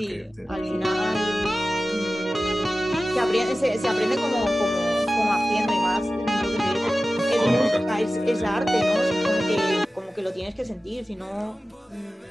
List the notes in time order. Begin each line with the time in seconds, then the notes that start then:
0.49 F#3 D#4 C#5
0.85 F#4
1.15 G#4
1.45 A#4
2.35 G#4
2.65 F#4
2.94 F#4
3.84 F#4
4.10 A#3 D4 G#4 D5
4.17 A#4
4.47 D5
5.08 G#5
5.69 A#5
6.28 G#4
6.43 A#4
6.60 G#4
6.75 A#4
6.89 C#5
7.04 A#4
7.19 C#5
7.32 D5
7.47 D#5
7.73 F#3 D#4 A#4
8.67 F#5
8.82 D#5
8.96 C#5
9.11 A#4
9.26 C#5
9.41 A#4
9.58 A4
9.70 G#4